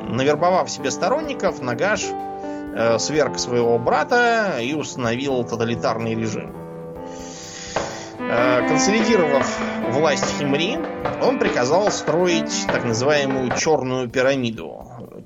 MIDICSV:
0, 0, Header, 1, 7, 480
1, 0, Start_track
1, 0, Tempo, 820793
1, 226, Time_signature, 6, 3, 24, 8
1, 7950, End_track
2, 0, Start_track
2, 0, Title_t, "Cello"
2, 0, Program_c, 0, 42
2, 4787, Note_on_c, 0, 59, 77
2, 4912, Note_on_c, 0, 62, 87
2, 4921, Note_off_c, 0, 59, 0
2, 5023, Note_off_c, 0, 62, 0
2, 5027, Note_on_c, 0, 60, 92
2, 5249, Note_off_c, 0, 60, 0
2, 5269, Note_on_c, 0, 59, 85
2, 5517, Note_on_c, 0, 57, 87
2, 5526, Note_off_c, 0, 59, 0
2, 5754, Note_on_c, 0, 55, 92
2, 5763, Note_off_c, 0, 57, 0
2, 6229, Note_off_c, 0, 55, 0
2, 6236, Note_on_c, 0, 53, 72
2, 6477, Note_on_c, 0, 50, 78
2, 6485, Note_off_c, 0, 53, 0
2, 6950, Note_off_c, 0, 50, 0
2, 7193, Note_on_c, 0, 57, 82
2, 7300, Note_off_c, 0, 57, 0
2, 7308, Note_on_c, 0, 55, 74
2, 7417, Note_off_c, 0, 55, 0
2, 7431, Note_on_c, 0, 53, 80
2, 7537, Note_off_c, 0, 53, 0
2, 7673, Note_on_c, 0, 56, 68
2, 7891, Note_off_c, 0, 56, 0
2, 7911, Note_on_c, 0, 55, 87
2, 7950, Note_off_c, 0, 55, 0
2, 7950, End_track
3, 0, Start_track
3, 0, Title_t, "Nylon-string guitar"
3, 0, Program_c, 1, 24
3, 0, Note_on_c, 1, 45, 53
3, 0, Note_on_c, 1, 52, 52
3, 0, Note_on_c, 1, 59, 42
3, 0, Note_on_c, 1, 64, 57
3, 193, Note_off_c, 1, 52, 0
3, 198, Note_off_c, 1, 59, 0
3, 225, Note_on_c, 1, 43, 63
3, 226, Note_off_c, 1, 45, 0
3, 226, Note_off_c, 1, 64, 0
3, 465, Note_on_c, 1, 50, 53
3, 708, Note_on_c, 1, 59, 47
3, 937, Note_off_c, 1, 43, 0
3, 944, Note_on_c, 1, 43, 51
3, 1187, Note_on_c, 1, 67, 49
3, 1424, Note_on_c, 1, 62, 51
3, 1636, Note_off_c, 1, 43, 0
3, 1636, Note_off_c, 1, 62, 0
3, 1637, Note_off_c, 1, 67, 0
3, 1638, Note_off_c, 1, 59, 0
3, 1663, Note_on_c, 1, 41, 61
3, 1665, Note_off_c, 1, 50, 0
3, 1906, Note_on_c, 1, 53, 49
3, 2383, Note_off_c, 1, 41, 0
3, 2386, Note_on_c, 1, 44, 51
3, 2625, Note_off_c, 1, 44, 0
3, 2627, Note_on_c, 1, 43, 51
3, 2863, Note_off_c, 1, 43, 0
3, 2866, Note_on_c, 1, 41, 49
3, 3077, Note_off_c, 1, 53, 0
3, 3104, Note_off_c, 1, 41, 0
3, 3106, Note_on_c, 1, 40, 59
3, 3344, Note_on_c, 1, 52, 49
3, 3594, Note_on_c, 1, 55, 46
3, 3819, Note_off_c, 1, 40, 0
3, 3826, Note_on_c, 1, 40, 52
3, 4066, Note_off_c, 1, 40, 0
3, 4068, Note_on_c, 1, 41, 50
3, 4302, Note_off_c, 1, 41, 0
3, 4304, Note_on_c, 1, 43, 49
3, 4516, Note_off_c, 1, 52, 0
3, 4545, Note_off_c, 1, 43, 0
3, 4545, Note_on_c, 1, 45, 74
3, 4549, Note_off_c, 1, 55, 0
3, 4790, Note_on_c, 1, 59, 50
3, 5030, Note_on_c, 1, 64, 58
3, 5260, Note_off_c, 1, 45, 0
3, 5504, Note_off_c, 1, 59, 0
3, 5511, Note_on_c, 1, 59, 57
3, 5744, Note_off_c, 1, 64, 0
3, 5751, Note_on_c, 1, 64, 54
3, 5959, Note_off_c, 1, 59, 0
3, 5986, Note_on_c, 1, 43, 69
3, 5987, Note_off_c, 1, 64, 0
3, 6230, Note_on_c, 1, 59, 55
3, 6467, Note_on_c, 1, 62, 48
3, 6697, Note_off_c, 1, 43, 0
3, 6940, Note_off_c, 1, 59, 0
3, 6947, Note_on_c, 1, 59, 54
3, 7185, Note_off_c, 1, 62, 0
3, 7190, Note_on_c, 1, 62, 59
3, 7396, Note_off_c, 1, 59, 0
3, 7398, Note_off_c, 1, 62, 0
3, 7426, Note_on_c, 1, 41, 73
3, 7669, Note_on_c, 1, 56, 55
3, 7909, Note_on_c, 1, 60, 51
3, 7950, Note_off_c, 1, 41, 0
3, 7950, Note_off_c, 1, 56, 0
3, 7950, Note_off_c, 1, 60, 0
3, 7950, End_track
4, 0, Start_track
4, 0, Title_t, "Upright bass"
4, 0, Program_c, 2, 32
4, 4541, Note_on_c, 2, 33, 80
4, 5239, Note_off_c, 2, 33, 0
4, 5262, Note_on_c, 2, 33, 83
4, 5720, Note_off_c, 2, 33, 0
4, 5740, Note_on_c, 2, 33, 84
4, 5970, Note_off_c, 2, 33, 0
4, 5983, Note_on_c, 2, 31, 89
4, 6679, Note_off_c, 2, 31, 0
4, 6703, Note_on_c, 2, 31, 90
4, 7159, Note_off_c, 2, 31, 0
4, 7178, Note_on_c, 2, 31, 74
4, 7408, Note_off_c, 2, 31, 0
4, 7424, Note_on_c, 2, 29, 89
4, 7950, Note_off_c, 2, 29, 0
4, 7950, End_track
5, 0, Start_track
5, 0, Title_t, "Cajon"
5, 4539, Note_on_c, 9, 36, 87
5, 4597, Note_off_c, 9, 36, 0
5, 4659, Note_on_c, 9, 38, 24
5, 4718, Note_off_c, 9, 38, 0
5, 4897, Note_on_c, 9, 38, 67
5, 4956, Note_off_c, 9, 38, 0
5, 5502, Note_on_c, 9, 36, 90
5, 5502, Note_on_c, 9, 38, 29
5, 5561, Note_off_c, 9, 36, 0
5, 5561, Note_off_c, 9, 38, 0
5, 5622, Note_on_c, 9, 38, 68
5, 5680, Note_off_c, 9, 38, 0
5, 5980, Note_on_c, 9, 36, 91
5, 6038, Note_off_c, 9, 36, 0
5, 6100, Note_on_c, 9, 38, 27
5, 6158, Note_off_c, 9, 38, 0
5, 6339, Note_on_c, 9, 38, 60
5, 6397, Note_off_c, 9, 38, 0
5, 6462, Note_on_c, 9, 36, 82
5, 6521, Note_off_c, 9, 36, 0
5, 6942, Note_on_c, 9, 36, 85
5, 6942, Note_on_c, 9, 38, 29
5, 7000, Note_off_c, 9, 36, 0
5, 7000, Note_off_c, 9, 38, 0
5, 7061, Note_on_c, 9, 38, 67
5, 7119, Note_off_c, 9, 38, 0
5, 7419, Note_on_c, 9, 36, 94
5, 7478, Note_off_c, 9, 36, 0
5, 7544, Note_on_c, 9, 38, 28
5, 7602, Note_off_c, 9, 38, 0
5, 7779, Note_on_c, 9, 38, 64
5, 7838, Note_off_c, 9, 38, 0
5, 7898, Note_on_c, 9, 36, 84
5, 7950, Note_off_c, 9, 36, 0
5, 7950, End_track
6, 0, Start_track
6, 0, Title_t, "Muted nylon-string guitar strokes"
6, 5265, Note_on_c, 9, 29, 64
6, 5323, Note_off_c, 9, 29, 0
6, 6704, Note_on_c, 9, 29, 60
6, 6762, Note_off_c, 9, 29, 0
6, 7950, End_track
7, 0, Start_track
7, 0, Title_t, "Drums"
7, 4542, Note_on_c, 9, 36, 81
7, 4542, Note_on_c, 9, 42, 59
7, 4600, Note_off_c, 9, 42, 0
7, 4601, Note_off_c, 9, 36, 0
7, 4783, Note_on_c, 9, 42, 42
7, 4842, Note_off_c, 9, 42, 0
7, 5024, Note_on_c, 9, 42, 45
7, 5082, Note_off_c, 9, 42, 0
7, 5262, Note_on_c, 9, 38, 82
7, 5262, Note_on_c, 9, 42, 63
7, 5263, Note_on_c, 9, 36, 60
7, 5320, Note_off_c, 9, 38, 0
7, 5320, Note_off_c, 9, 42, 0
7, 5321, Note_off_c, 9, 36, 0
7, 5503, Note_on_c, 9, 42, 45
7, 5561, Note_off_c, 9, 42, 0
7, 5746, Note_on_c, 9, 42, 50
7, 5804, Note_off_c, 9, 42, 0
7, 5984, Note_on_c, 9, 36, 83
7, 5986, Note_on_c, 9, 42, 61
7, 6043, Note_off_c, 9, 36, 0
7, 6044, Note_off_c, 9, 42, 0
7, 6225, Note_on_c, 9, 42, 46
7, 6283, Note_off_c, 9, 42, 0
7, 6464, Note_on_c, 9, 42, 52
7, 6522, Note_off_c, 9, 42, 0
7, 6703, Note_on_c, 9, 38, 84
7, 6703, Note_on_c, 9, 42, 70
7, 6704, Note_on_c, 9, 36, 59
7, 6762, Note_off_c, 9, 36, 0
7, 6762, Note_off_c, 9, 38, 0
7, 6762, Note_off_c, 9, 42, 0
7, 6944, Note_on_c, 9, 42, 50
7, 7002, Note_off_c, 9, 42, 0
7, 7184, Note_on_c, 9, 42, 51
7, 7243, Note_off_c, 9, 42, 0
7, 7423, Note_on_c, 9, 42, 73
7, 7424, Note_on_c, 9, 36, 90
7, 7481, Note_off_c, 9, 42, 0
7, 7483, Note_off_c, 9, 36, 0
7, 7665, Note_on_c, 9, 42, 47
7, 7724, Note_off_c, 9, 42, 0
7, 7904, Note_on_c, 9, 42, 50
7, 7950, Note_off_c, 9, 42, 0
7, 7950, End_track
0, 0, End_of_file